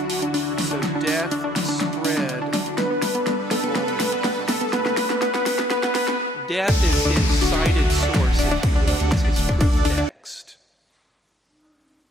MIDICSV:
0, 0, Header, 1, 7, 480
1, 0, Start_track
1, 0, Key_signature, 2, "major"
1, 0, Tempo, 487805
1, 814, Time_signature, 4, 2, 24, 8
1, 9930, End_track
2, 0, Start_track
2, 0, Title_t, "Analog synth lead"
2, 0, Program_c, 0, 81
2, 0, Note_on_c, 0, 66, 103
2, 242, Note_off_c, 0, 66, 0
2, 2734, Note_on_c, 0, 71, 94
2, 3362, Note_off_c, 0, 71, 0
2, 3454, Note_on_c, 0, 69, 89
2, 3676, Note_off_c, 0, 69, 0
2, 3693, Note_on_c, 0, 71, 99
2, 4321, Note_off_c, 0, 71, 0
2, 4414, Note_on_c, 0, 69, 91
2, 4636, Note_off_c, 0, 69, 0
2, 4654, Note_on_c, 0, 71, 107
2, 5116, Note_off_c, 0, 71, 0
2, 5135, Note_on_c, 0, 71, 100
2, 5596, Note_off_c, 0, 71, 0
2, 5616, Note_on_c, 0, 71, 105
2, 5836, Note_off_c, 0, 71, 0
2, 5854, Note_on_c, 0, 71, 109
2, 6076, Note_off_c, 0, 71, 0
2, 6575, Note_on_c, 0, 69, 99
2, 7202, Note_off_c, 0, 69, 0
2, 7294, Note_on_c, 0, 66, 101
2, 7922, Note_off_c, 0, 66, 0
2, 9930, End_track
3, 0, Start_track
3, 0, Title_t, "Analog synth pad"
3, 0, Program_c, 1, 89
3, 0, Note_on_c, 1, 50, 80
3, 0, Note_on_c, 1, 62, 75
3, 0, Note_on_c, 1, 64, 74
3, 0, Note_on_c, 1, 66, 91
3, 2696, Note_off_c, 1, 50, 0
3, 2696, Note_off_c, 1, 64, 0
3, 2696, Note_off_c, 1, 66, 0
3, 2733, Note_on_c, 1, 55, 86
3, 2734, Note_on_c, 1, 69, 78
3, 2735, Note_on_c, 1, 71, 91
3, 6055, Note_off_c, 1, 62, 0
3, 6060, Note_off_c, 1, 55, 0
3, 6060, Note_off_c, 1, 69, 0
3, 6061, Note_off_c, 1, 71, 0
3, 6574, Note_on_c, 1, 62, 87
3, 6574, Note_on_c, 1, 76, 82
3, 6574, Note_on_c, 1, 78, 95
3, 6575, Note_on_c, 1, 69, 78
3, 8475, Note_off_c, 1, 76, 0
3, 8494, Note_on_c, 1, 74, 78
3, 9930, Note_off_c, 1, 62, 0
3, 9930, Note_off_c, 1, 69, 0
3, 9930, Note_off_c, 1, 74, 0
3, 9930, Note_off_c, 1, 78, 0
3, 9930, End_track
4, 0, Start_track
4, 0, Title_t, "Synth pluck"
4, 0, Program_c, 2, 84
4, 220, Note_on_c, 2, 62, 71
4, 285, Note_off_c, 2, 62, 0
4, 335, Note_on_c, 2, 62, 86
4, 377, Note_off_c, 2, 62, 0
4, 573, Note_on_c, 2, 62, 72
4, 644, Note_off_c, 2, 62, 0
4, 699, Note_on_c, 2, 62, 82
4, 738, Note_off_c, 2, 62, 0
4, 938, Note_on_c, 2, 62, 80
4, 1004, Note_off_c, 2, 62, 0
4, 1054, Note_on_c, 2, 62, 77
4, 1096, Note_off_c, 2, 62, 0
4, 1293, Note_on_c, 2, 62, 83
4, 1364, Note_off_c, 2, 62, 0
4, 1417, Note_on_c, 2, 62, 80
4, 1457, Note_off_c, 2, 62, 0
4, 1657, Note_on_c, 2, 62, 72
4, 1723, Note_off_c, 2, 62, 0
4, 1772, Note_on_c, 2, 62, 80
4, 1816, Note_off_c, 2, 62, 0
4, 2012, Note_on_c, 2, 62, 77
4, 2084, Note_off_c, 2, 62, 0
4, 2137, Note_on_c, 2, 62, 73
4, 2177, Note_off_c, 2, 62, 0
4, 2377, Note_on_c, 2, 62, 80
4, 2443, Note_off_c, 2, 62, 0
4, 2493, Note_on_c, 2, 62, 72
4, 2536, Note_off_c, 2, 62, 0
4, 2733, Note_on_c, 2, 59, 78
4, 2804, Note_off_c, 2, 59, 0
4, 2857, Note_on_c, 2, 59, 73
4, 2897, Note_off_c, 2, 59, 0
4, 3097, Note_on_c, 2, 59, 72
4, 3163, Note_off_c, 2, 59, 0
4, 3211, Note_on_c, 2, 59, 77
4, 3255, Note_off_c, 2, 59, 0
4, 3452, Note_on_c, 2, 59, 68
4, 3524, Note_off_c, 2, 59, 0
4, 3576, Note_on_c, 2, 59, 71
4, 3617, Note_off_c, 2, 59, 0
4, 3692, Note_on_c, 2, 59, 80
4, 3764, Note_off_c, 2, 59, 0
4, 3816, Note_on_c, 2, 59, 75
4, 3857, Note_off_c, 2, 59, 0
4, 4057, Note_on_c, 2, 59, 72
4, 4123, Note_off_c, 2, 59, 0
4, 4172, Note_on_c, 2, 59, 82
4, 4216, Note_off_c, 2, 59, 0
4, 4412, Note_on_c, 2, 59, 72
4, 4484, Note_off_c, 2, 59, 0
4, 4537, Note_on_c, 2, 59, 75
4, 4577, Note_off_c, 2, 59, 0
4, 4653, Note_on_c, 2, 59, 81
4, 4724, Note_off_c, 2, 59, 0
4, 4777, Note_on_c, 2, 59, 78
4, 4817, Note_off_c, 2, 59, 0
4, 5018, Note_on_c, 2, 59, 74
4, 5084, Note_off_c, 2, 59, 0
4, 5133, Note_on_c, 2, 59, 82
4, 5204, Note_off_c, 2, 59, 0
4, 5257, Note_on_c, 2, 59, 81
4, 5297, Note_off_c, 2, 59, 0
4, 5498, Note_on_c, 2, 59, 74
4, 5564, Note_off_c, 2, 59, 0
4, 5614, Note_on_c, 2, 59, 84
4, 5685, Note_off_c, 2, 59, 0
4, 5739, Note_on_c, 2, 59, 79
4, 5778, Note_off_c, 2, 59, 0
4, 5853, Note_on_c, 2, 59, 82
4, 5924, Note_off_c, 2, 59, 0
4, 5978, Note_on_c, 2, 59, 78
4, 6018, Note_off_c, 2, 59, 0
4, 6574, Note_on_c, 2, 62, 82
4, 6574, Note_on_c, 2, 74, 57
4, 6616, Note_off_c, 2, 62, 0
4, 6616, Note_off_c, 2, 74, 0
4, 6814, Note_on_c, 2, 62, 82
4, 6815, Note_on_c, 2, 74, 55
4, 6885, Note_off_c, 2, 62, 0
4, 6885, Note_off_c, 2, 74, 0
4, 6938, Note_on_c, 2, 74, 52
4, 6939, Note_on_c, 2, 62, 75
4, 6978, Note_off_c, 2, 62, 0
4, 6978, Note_off_c, 2, 74, 0
4, 7179, Note_on_c, 2, 62, 81
4, 7179, Note_on_c, 2, 74, 53
4, 7244, Note_off_c, 2, 62, 0
4, 7244, Note_off_c, 2, 74, 0
4, 7294, Note_on_c, 2, 62, 77
4, 7294, Note_on_c, 2, 74, 55
4, 7336, Note_off_c, 2, 62, 0
4, 7336, Note_off_c, 2, 74, 0
4, 7534, Note_on_c, 2, 62, 79
4, 7534, Note_on_c, 2, 74, 57
4, 7605, Note_off_c, 2, 62, 0
4, 7605, Note_off_c, 2, 74, 0
4, 7659, Note_on_c, 2, 62, 77
4, 7659, Note_on_c, 2, 74, 52
4, 7698, Note_off_c, 2, 62, 0
4, 7698, Note_off_c, 2, 74, 0
4, 7898, Note_on_c, 2, 62, 72
4, 7899, Note_on_c, 2, 74, 53
4, 7964, Note_off_c, 2, 62, 0
4, 7964, Note_off_c, 2, 74, 0
4, 8014, Note_on_c, 2, 62, 87
4, 8014, Note_on_c, 2, 74, 62
4, 8057, Note_off_c, 2, 62, 0
4, 8057, Note_off_c, 2, 74, 0
4, 8253, Note_on_c, 2, 62, 73
4, 8253, Note_on_c, 2, 74, 52
4, 8324, Note_off_c, 2, 62, 0
4, 8324, Note_off_c, 2, 74, 0
4, 8378, Note_on_c, 2, 62, 81
4, 8378, Note_on_c, 2, 74, 55
4, 8418, Note_off_c, 2, 62, 0
4, 8418, Note_off_c, 2, 74, 0
4, 8618, Note_on_c, 2, 62, 86
4, 8618, Note_on_c, 2, 74, 57
4, 8684, Note_off_c, 2, 62, 0
4, 8684, Note_off_c, 2, 74, 0
4, 8732, Note_on_c, 2, 74, 54
4, 8733, Note_on_c, 2, 62, 80
4, 8775, Note_off_c, 2, 74, 0
4, 8776, Note_off_c, 2, 62, 0
4, 8973, Note_on_c, 2, 62, 77
4, 8973, Note_on_c, 2, 74, 57
4, 9044, Note_off_c, 2, 62, 0
4, 9044, Note_off_c, 2, 74, 0
4, 9097, Note_on_c, 2, 74, 57
4, 9098, Note_on_c, 2, 62, 77
4, 9137, Note_off_c, 2, 62, 0
4, 9137, Note_off_c, 2, 74, 0
4, 9337, Note_on_c, 2, 62, 73
4, 9337, Note_on_c, 2, 74, 53
4, 9403, Note_off_c, 2, 62, 0
4, 9403, Note_off_c, 2, 74, 0
4, 9453, Note_on_c, 2, 62, 81
4, 9453, Note_on_c, 2, 74, 56
4, 9496, Note_off_c, 2, 62, 0
4, 9496, Note_off_c, 2, 74, 0
4, 9693, Note_on_c, 2, 62, 76
4, 9693, Note_on_c, 2, 74, 55
4, 9764, Note_off_c, 2, 62, 0
4, 9764, Note_off_c, 2, 74, 0
4, 9818, Note_on_c, 2, 62, 80
4, 9818, Note_on_c, 2, 74, 54
4, 9858, Note_off_c, 2, 62, 0
4, 9858, Note_off_c, 2, 74, 0
4, 9930, End_track
5, 0, Start_track
5, 0, Title_t, "Detuned saw bass"
5, 0, Program_c, 3, 39
5, 6575, Note_on_c, 3, 38, 98
5, 6870, Note_off_c, 3, 38, 0
5, 6940, Note_on_c, 3, 38, 100
5, 7231, Note_off_c, 3, 38, 0
5, 7295, Note_on_c, 3, 26, 103
5, 7590, Note_off_c, 3, 26, 0
5, 7660, Note_on_c, 3, 38, 77
5, 7951, Note_off_c, 3, 38, 0
5, 8139, Note_on_c, 3, 26, 97
5, 8430, Note_off_c, 3, 26, 0
5, 8494, Note_on_c, 3, 38, 101
5, 8790, Note_off_c, 3, 38, 0
5, 8858, Note_on_c, 3, 38, 97
5, 9150, Note_off_c, 3, 38, 0
5, 9213, Note_on_c, 3, 26, 106
5, 9509, Note_off_c, 3, 26, 0
5, 9577, Note_on_c, 3, 38, 82
5, 9870, Note_off_c, 3, 38, 0
5, 9930, End_track
6, 0, Start_track
6, 0, Title_t, "Downlifter"
6, 0, Program_c, 4, 103
6, 6575, Note_on_c, 4, 60, 82
6, 9930, Note_off_c, 4, 60, 0
6, 9930, End_track
7, 0, Start_track
7, 0, Title_t, "Drums"
7, 95, Note_on_c, 9, 46, 96
7, 193, Note_off_c, 9, 46, 0
7, 220, Note_on_c, 9, 42, 52
7, 318, Note_off_c, 9, 42, 0
7, 335, Note_on_c, 9, 46, 61
7, 434, Note_off_c, 9, 46, 0
7, 574, Note_on_c, 9, 38, 58
7, 574, Note_on_c, 9, 46, 103
7, 673, Note_off_c, 9, 38, 0
7, 673, Note_off_c, 9, 46, 0
7, 700, Note_on_c, 9, 42, 56
7, 798, Note_off_c, 9, 42, 0
7, 814, Note_on_c, 9, 38, 60
7, 814, Note_on_c, 9, 42, 65
7, 913, Note_off_c, 9, 38, 0
7, 913, Note_off_c, 9, 42, 0
7, 1054, Note_on_c, 9, 46, 114
7, 1153, Note_off_c, 9, 46, 0
7, 1179, Note_on_c, 9, 42, 50
7, 1277, Note_off_c, 9, 42, 0
7, 1293, Note_on_c, 9, 42, 63
7, 1391, Note_off_c, 9, 42, 0
7, 1534, Note_on_c, 9, 38, 62
7, 1534, Note_on_c, 9, 46, 111
7, 1632, Note_off_c, 9, 38, 0
7, 1632, Note_off_c, 9, 46, 0
7, 1659, Note_on_c, 9, 42, 51
7, 1758, Note_off_c, 9, 42, 0
7, 1774, Note_on_c, 9, 38, 63
7, 1774, Note_on_c, 9, 42, 66
7, 1873, Note_off_c, 9, 38, 0
7, 1873, Note_off_c, 9, 42, 0
7, 1898, Note_on_c, 9, 42, 37
7, 1996, Note_off_c, 9, 42, 0
7, 2012, Note_on_c, 9, 46, 107
7, 2111, Note_off_c, 9, 46, 0
7, 2139, Note_on_c, 9, 38, 59
7, 2139, Note_on_c, 9, 42, 49
7, 2237, Note_off_c, 9, 38, 0
7, 2237, Note_off_c, 9, 42, 0
7, 2254, Note_on_c, 9, 42, 63
7, 2352, Note_off_c, 9, 42, 0
7, 2494, Note_on_c, 9, 38, 73
7, 2494, Note_on_c, 9, 46, 114
7, 2592, Note_off_c, 9, 38, 0
7, 2592, Note_off_c, 9, 46, 0
7, 2618, Note_on_c, 9, 42, 55
7, 2717, Note_off_c, 9, 42, 0
7, 2734, Note_on_c, 9, 38, 74
7, 2734, Note_on_c, 9, 42, 68
7, 2833, Note_off_c, 9, 38, 0
7, 2833, Note_off_c, 9, 42, 0
7, 2974, Note_on_c, 9, 38, 80
7, 2974, Note_on_c, 9, 46, 109
7, 3072, Note_off_c, 9, 38, 0
7, 3072, Note_off_c, 9, 46, 0
7, 3098, Note_on_c, 9, 42, 50
7, 3197, Note_off_c, 9, 42, 0
7, 3214, Note_on_c, 9, 38, 74
7, 3214, Note_on_c, 9, 42, 60
7, 3312, Note_off_c, 9, 38, 0
7, 3312, Note_off_c, 9, 42, 0
7, 3453, Note_on_c, 9, 38, 78
7, 3453, Note_on_c, 9, 46, 112
7, 3552, Note_off_c, 9, 38, 0
7, 3552, Note_off_c, 9, 46, 0
7, 3578, Note_on_c, 9, 42, 50
7, 3677, Note_off_c, 9, 42, 0
7, 3694, Note_on_c, 9, 38, 82
7, 3694, Note_on_c, 9, 42, 60
7, 3792, Note_off_c, 9, 38, 0
7, 3792, Note_off_c, 9, 42, 0
7, 3819, Note_on_c, 9, 42, 38
7, 3918, Note_off_c, 9, 42, 0
7, 3933, Note_on_c, 9, 38, 81
7, 3933, Note_on_c, 9, 46, 113
7, 4032, Note_off_c, 9, 38, 0
7, 4032, Note_off_c, 9, 46, 0
7, 4058, Note_on_c, 9, 42, 53
7, 4157, Note_off_c, 9, 42, 0
7, 4173, Note_on_c, 9, 38, 93
7, 4173, Note_on_c, 9, 46, 69
7, 4272, Note_off_c, 9, 38, 0
7, 4272, Note_off_c, 9, 46, 0
7, 4413, Note_on_c, 9, 38, 92
7, 4413, Note_on_c, 9, 46, 119
7, 4511, Note_off_c, 9, 38, 0
7, 4511, Note_off_c, 9, 46, 0
7, 4538, Note_on_c, 9, 42, 50
7, 4636, Note_off_c, 9, 42, 0
7, 4654, Note_on_c, 9, 38, 94
7, 4654, Note_on_c, 9, 42, 67
7, 4752, Note_off_c, 9, 38, 0
7, 4752, Note_off_c, 9, 42, 0
7, 4777, Note_on_c, 9, 38, 83
7, 4876, Note_off_c, 9, 38, 0
7, 4892, Note_on_c, 9, 38, 94
7, 4892, Note_on_c, 9, 46, 113
7, 4991, Note_off_c, 9, 38, 0
7, 4991, Note_off_c, 9, 46, 0
7, 5018, Note_on_c, 9, 38, 82
7, 5018, Note_on_c, 9, 42, 50
7, 5116, Note_off_c, 9, 38, 0
7, 5116, Note_off_c, 9, 42, 0
7, 5133, Note_on_c, 9, 38, 96
7, 5133, Note_on_c, 9, 42, 62
7, 5232, Note_off_c, 9, 38, 0
7, 5232, Note_off_c, 9, 42, 0
7, 5258, Note_on_c, 9, 38, 85
7, 5258, Note_on_c, 9, 42, 35
7, 5357, Note_off_c, 9, 38, 0
7, 5357, Note_off_c, 9, 42, 0
7, 5373, Note_on_c, 9, 38, 101
7, 5373, Note_on_c, 9, 46, 111
7, 5472, Note_off_c, 9, 38, 0
7, 5472, Note_off_c, 9, 46, 0
7, 5498, Note_on_c, 9, 38, 87
7, 5498, Note_on_c, 9, 42, 49
7, 5596, Note_off_c, 9, 38, 0
7, 5596, Note_off_c, 9, 42, 0
7, 5613, Note_on_c, 9, 38, 103
7, 5613, Note_on_c, 9, 42, 61
7, 5711, Note_off_c, 9, 38, 0
7, 5711, Note_off_c, 9, 42, 0
7, 5738, Note_on_c, 9, 38, 95
7, 5738, Note_on_c, 9, 42, 37
7, 5836, Note_off_c, 9, 38, 0
7, 5836, Note_off_c, 9, 42, 0
7, 5853, Note_on_c, 9, 38, 104
7, 5853, Note_on_c, 9, 46, 113
7, 5951, Note_off_c, 9, 38, 0
7, 5951, Note_off_c, 9, 46, 0
7, 5978, Note_on_c, 9, 38, 88
7, 5978, Note_on_c, 9, 42, 49
7, 6077, Note_off_c, 9, 38, 0
7, 6077, Note_off_c, 9, 42, 0
7, 6574, Note_on_c, 9, 42, 76
7, 6574, Note_on_c, 9, 51, 71
7, 6575, Note_on_c, 9, 36, 115
7, 6672, Note_off_c, 9, 42, 0
7, 6672, Note_off_c, 9, 51, 0
7, 6673, Note_off_c, 9, 36, 0
7, 6813, Note_on_c, 9, 46, 107
7, 6911, Note_off_c, 9, 46, 0
7, 6938, Note_on_c, 9, 42, 52
7, 7037, Note_off_c, 9, 42, 0
7, 7052, Note_on_c, 9, 38, 119
7, 7054, Note_on_c, 9, 42, 65
7, 7054, Note_on_c, 9, 51, 65
7, 7055, Note_on_c, 9, 36, 120
7, 7151, Note_off_c, 9, 38, 0
7, 7152, Note_off_c, 9, 42, 0
7, 7152, Note_off_c, 9, 51, 0
7, 7153, Note_off_c, 9, 36, 0
7, 7295, Note_on_c, 9, 46, 107
7, 7393, Note_off_c, 9, 46, 0
7, 7419, Note_on_c, 9, 42, 54
7, 7518, Note_off_c, 9, 42, 0
7, 7534, Note_on_c, 9, 42, 70
7, 7534, Note_on_c, 9, 51, 66
7, 7535, Note_on_c, 9, 36, 122
7, 7633, Note_off_c, 9, 36, 0
7, 7633, Note_off_c, 9, 42, 0
7, 7633, Note_off_c, 9, 51, 0
7, 7659, Note_on_c, 9, 42, 40
7, 7758, Note_off_c, 9, 42, 0
7, 7774, Note_on_c, 9, 46, 103
7, 7872, Note_off_c, 9, 46, 0
7, 7899, Note_on_c, 9, 42, 55
7, 7997, Note_off_c, 9, 42, 0
7, 8013, Note_on_c, 9, 38, 125
7, 8014, Note_on_c, 9, 46, 64
7, 8014, Note_on_c, 9, 51, 65
7, 8015, Note_on_c, 9, 36, 121
7, 8111, Note_off_c, 9, 38, 0
7, 8113, Note_off_c, 9, 36, 0
7, 8113, Note_off_c, 9, 46, 0
7, 8113, Note_off_c, 9, 51, 0
7, 8253, Note_on_c, 9, 46, 111
7, 8352, Note_off_c, 9, 46, 0
7, 8378, Note_on_c, 9, 42, 59
7, 8477, Note_off_c, 9, 42, 0
7, 8494, Note_on_c, 9, 36, 123
7, 8494, Note_on_c, 9, 42, 70
7, 8494, Note_on_c, 9, 51, 69
7, 8592, Note_off_c, 9, 42, 0
7, 8592, Note_off_c, 9, 51, 0
7, 8593, Note_off_c, 9, 36, 0
7, 8733, Note_on_c, 9, 46, 112
7, 8832, Note_off_c, 9, 46, 0
7, 8858, Note_on_c, 9, 42, 54
7, 8956, Note_off_c, 9, 42, 0
7, 8971, Note_on_c, 9, 38, 120
7, 8973, Note_on_c, 9, 42, 62
7, 8973, Note_on_c, 9, 51, 63
7, 8974, Note_on_c, 9, 36, 123
7, 9070, Note_off_c, 9, 38, 0
7, 9071, Note_off_c, 9, 42, 0
7, 9071, Note_off_c, 9, 51, 0
7, 9073, Note_off_c, 9, 36, 0
7, 9212, Note_on_c, 9, 46, 117
7, 9310, Note_off_c, 9, 46, 0
7, 9337, Note_on_c, 9, 42, 53
7, 9339, Note_on_c, 9, 36, 69
7, 9435, Note_off_c, 9, 42, 0
7, 9437, Note_off_c, 9, 36, 0
7, 9452, Note_on_c, 9, 42, 65
7, 9452, Note_on_c, 9, 51, 65
7, 9454, Note_on_c, 9, 36, 127
7, 9551, Note_off_c, 9, 42, 0
7, 9551, Note_off_c, 9, 51, 0
7, 9552, Note_off_c, 9, 36, 0
7, 9577, Note_on_c, 9, 42, 37
7, 9676, Note_off_c, 9, 42, 0
7, 9693, Note_on_c, 9, 46, 105
7, 9791, Note_off_c, 9, 46, 0
7, 9818, Note_on_c, 9, 42, 52
7, 9916, Note_off_c, 9, 42, 0
7, 9930, End_track
0, 0, End_of_file